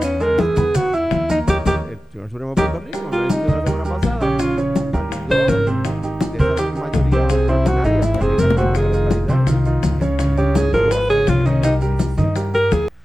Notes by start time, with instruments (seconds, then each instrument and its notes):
Already playing: upright bass E2, upright piano B3 B4 B5
0.02 alto saxophone C#4, high bongo, high conga, maracas
0.20 upright piano G#3 G#4 G#5, alto saxophone A#4, high conga, maracas
0.38 upright piano E3 E4 E5, alto saxophone G#4, high bongo, high conga, maracas
0.56 upright bass E2, upright piano B3 B4 B5, high bongo, high conga, low conga, maracas
0.75 alto saxophone F#4, high bongo, high conga, low conga, maracas
0.93 upright piano E4 E5 E6, alto saxophone E4, high bongo, high conga, maracas
1.11 upright bass D#2, high bongo, low bongo, high conga, maracas
1.29 upright piano A#3 A#4 A#5, alto saxophone D#4, high bongo, high conga, maracas
1.47 upright bass D#2, alto saxophone G4, upright piano A#4 C#5 D#5, low bongo, high conga, maracas
1.65 upright bass D#2, alto saxophone G4, upright piano A#4 C#5 D#5, low bongo, high conga, maracas
2.56 upright bass D#2, alto saxophone G4, upright piano A#4 C#5 D#5, low bongo, high conga, maracas
2.93 upright piano G3 G4 A#4, high bongo, high conga, maracas
3.11 upright piano G3 G4 A#4, alto saxophone F4, high conga, maracas
3.29 alto saxophone D#4, high bongo, high conga, maracas
3.47 upright bass D#2, upright piano D#3 D#4 D#5, high conga, low conga, maracas
3.66 upright piano G3 G4 A#4, high bongo, high conga, low conga, maracas
3.85 upright piano G3 G4 A#4, high conga, maracas
4.02 upright bass A#1, high bongo, low bongo, high conga, maracas
4.21 upright piano C#3 C#4 C#5, alto saxophone G4, maracas
4.39 upright piano C#3 C#4 C#5, alto saxophone F4, high bongo, high conga, maracas
4.57 upright piano C#3 C#4 C#5, high bongo, high conga, maracas
4.76 high bongo, high conga, maracas
4.93 upright bass D#2, upright piano G3 G4 A#4, maracas
5.12 high bongo, high conga, maracas
5.29 upright bass A#1, upright piano C#3 C#4 C#5, alto saxophone C5, high bongo, high conga, maracas
5.48 upright bass G#1, alto saxophone A#4, high bongo, low bongo, high conga, maracas
5.66 upright piano C3 C4 C5, high bongo, high conga, maracas
5.84 upright piano D#3 D#4 G4, high bongo, high conga, maracas
6.03 upright piano D#3 D#4 G4, high conga, maracas
6.21 high bongo, high conga, maracas
6.39 upright bass D#2, upright piano C3 C4 C5, alto saxophone A#4, high conga, low conga, maracas
6.57 upright piano D#3 D#4 G4, alto saxophone G4, high bongo, high conga, maracas
6.75 upright piano D#3 D#4 G4, high conga, maracas
6.93 upright bass C2, high bongo, low bongo, high conga, maracas
7.11 upright piano C3 C4 C5, alto saxophone G4, high conga, maracas
7.29 upright piano C3 C4 C5, alto saxophone G#4, high bongo, high conga, maracas
7.48 upright piano C3 C4 C5, alto saxophone E4, high bongo, high conga, maracas
7.66 alto saxophone F#4, high bongo, high conga, maracas
7.84 upright bass G#1, upright piano E3 E4 G#4, alto saxophone D#4, maracas
8.02 alto saxophone E4, high bongo, high conga, maracas
8.14 high bongo
8.20 upright bass F#1, upright piano C3 C4 C5, alto saxophone G#4, high conga, maracas
8.38 upright bass F1, alto saxophone A#4, low bongo, high conga, maracas
8.50 low bongo
8.57 upright piano C3 C4 C5, alto saxophone F#4, high conga, maracas
8.63 low bongo
8.75 upright piano D#3 D#4 F4, alto saxophone G#4, high bongo, high conga, maracas
8.93 upright piano D#3 D#4 F4, high conga, maracas
9.10 high bongo, high conga, maracas
9.28 upright bass C2, upright piano C3 C4 C5, high conga, low conga, maracas
9.47 upright piano D#3 D#4 F4, high bongo, high conga, low conga, maracas
9.65 upright piano D#3 D#4 F4, high conga, maracas
9.83 upright bass C#2, high bongo, low bongo, high conga, maracas
10.01 upright piano C#3 C#4 C#5, high conga, maracas
10.19 upright piano C#3 C#4 C#5, high bongo, high conga, maracas
10.37 upright piano C#3 C#4 C#5, alto saxophone G4, high bongo, high conga, maracas
10.55 alto saxophone G#4, high bongo, high conga, maracas
10.72 upright bass G#1, upright piano F3 F4 G#4, alto saxophone A#4, maracas
10.91 alto saxophone B4, high bongo, high conga, maracas
11.09 upright piano C#3 C#4 C#5, alto saxophone G#4, high bongo, high conga, maracas
11.27 upright bass C2, alto saxophone F4, high bongo, low bongo, high conga, maracas
11.45 upright piano D#3 D#4 D#5, alto saxophone C#4, high bongo, high conga, maracas
11.63 upright piano G3 G4 A#4, alto saxophone D#4, high bongo, high conga, maracas
11.81 upright piano G3 G4 A#4, high conga, maracas
11.99 high bongo, high conga, maracas
12.17 upright bass G2, upright piano D#3 D#4 D#5, high conga, low conga, maracas
12.35 upright piano G3 G4 A#4, high bongo, high conga, maracas
12.54 upright piano G3 G4 A#4, alto saxophone A#4, high conga, maracas
12.72 upright bass D#2, alto saxophone G#4, high bongo, low bongo, high conga, maracas